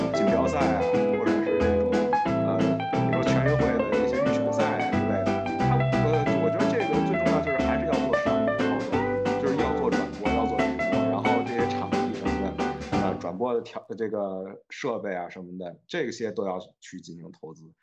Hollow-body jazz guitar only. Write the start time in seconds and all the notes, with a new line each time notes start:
0.27 E3 G3 C4 E4 A4
0.60 E3 G3 C4 E4 A4
0.93 D3 G#3 B3 E4 G#4
1.26 D3 G#3 B3 E4 G#4
1.59 D3 G#3 B3 E4 G#4
1.92 D3 G#3 B3 E4 G#4
2.25 E3 G3 C4 E4 A4
2.59 E3 G3 C4 E4 A4
2.93 E3 G3 C4 E4 A4
3.26 E3 G3 C4 E4 A4
3.59 D3 A3 C4 F#4 A4
3.92 D3 A3 C4 F#4 A4
4.26 D3 A3 C4 F#4 A4
4.59 D3 A3 C4 F#4 A4
4.92 G3 B3 E4 G4
5.26 G3 B3 E4 G4
5.60 G3 B3 E4 G4
5.93 G3 B3 E4 G4
6.26 E3 G3 C#4 E4 A4
6.59 E3 G3 C#4 E4 A4
6.92 E3 G3 C#4 E4 A4
7.25 E3 G3 C#4 E4 A4
7.59 D3 A3 C4 F#4 A4
7.92 D3 A3 C4 F#4 A4
8.26 D3 A3 C4 F#4 A4
8.59 D3 A3 C4 F#4 A4
8.92 D3 F#3 B3 D4 G4
9.25 D3 F#3 B3 D4 G4
9.58 D3 F#3 B3 D4 G4
9.92 D3 F#3 B3 D4 G4
10.25 D3 A3 C4 F#4 A4
10.58 D3 A3 C4 F#4 A4
10.92 D3 A3 C4 F#4 A4
11.25 D3 A3 C4 F#4 A4
11.58 D3 F#3 B3 D4 G4
11.92 D3 F#3 B3 D4 G4
12.25 D3 F#3 B3 D4 G4
12.58 D3 F#3 B3 D4 G4
12.92 G2 D3 F#3 B3 D4 G4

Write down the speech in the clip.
锦标赛啊，或者是这种呃你说全运会的这些预选赛啊之类的。他呃，我觉得这个最重要就是还是要做商业包装，就是要做转播，要做直播，然后这些场地什么的，呃，转播的条这个设备啊什么的，这些都要去进行投资，